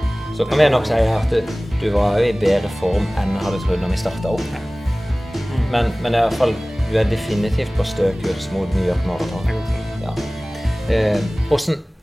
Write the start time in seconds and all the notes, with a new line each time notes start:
Already playing: C6
0.02 A1 A2 E3 A3, kick, open hi-hat
0.26 A1 A2 E3
0.50 D2 D3 A3 D4, snare, open hi-hat
0.99 A1 A2 E3 A3, kick, open hi-hat
1.23 E2 E3 B3 E4, kick
1.47 A1 A2 E3, snare, open hi-hat
1.71 A1 A2 E3 A3, kick
1.96 A1 A2 E3 A3 D5, kick, open hi-hat
2.20 A1 A2 E3
2.43 D2 D3 A3 D4 G5, snare, open hi-hat
2.71 A5
2.92 A1 A2 E3 A3, kick, open hi-hat
3.16 E2 E3 B3 E4 G5, kick
3.40 A1 A2 E3 C6, snare, open hi-hat
3.64 A1 A2 E3 A3 A5, kick
3.89 A1 A2 E3 A3, kick, open hi-hat
4.14 A1 A2 E3
4.37 D2 D3 A3 D4, snare, open hi-hat
4.85 A1 A2 E3 A3, kick, open hi-hat
5.10 E2 E3 B3 E4, kick
5.33 G1 G2 D3 G3, snare, open hi-hat
5.58 C2 C3 G3 C4, kick
5.82 A1 A2 E3 A3, kick, open hi-hat
6.06 A1 A2 E3 D5
6.20 E5
6.30 D2 D3 A3 D4 D5, snare, open hi-hat
6.44 D5
6.57 E5
6.69 D5
6.79 A1 A2 E3 A3 D5, kick, open hi-hat
6.93 E5
7.02 E2 E3 B3 E4 D5, kick
7.27 A1 A2 E3 A4, snare, open hi-hat
7.51 A1 A2 E3 A3, kick
7.75 A1 A2 E3 A3, kick, open hi-hat
8.00 A1 A2 E3
8.23 D2 D3 A3 D4, snare, open hi-hat
8.71 A1 A2 E3 A3, kick, open hi-hat
8.96 E2 E3 B3 E4, kick
9.19 A1 A2 E3 C5, snare, open hi-hat
9.33 D5
9.44 A1 A2 E3 A3 E5, kick
9.68 A1 A2 E3 A3, kick, open hi-hat
9.93 A1 A2 E3
10.16 D2 D3 A3 D4, snare, open hi-hat
10.43 G5
10.54 E5
10.64 A1 A2 E3 A3, kick, open hi-hat
10.79 C5
10.89 E2 E3 B3 E4, kick
11.02 A4
11.13 A1 A2 E3, snare, open hi-hat
11.37 A1 A2 E3 A3 A4, kick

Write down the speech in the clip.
Så kan vi nok si at du, du var jo i bedre form enn jeg hadde trodd når vi starta opp. Men, men i hvert fall, du er definitivt på stø kurs mot New York Marathon. Ja. Eh, hvordan,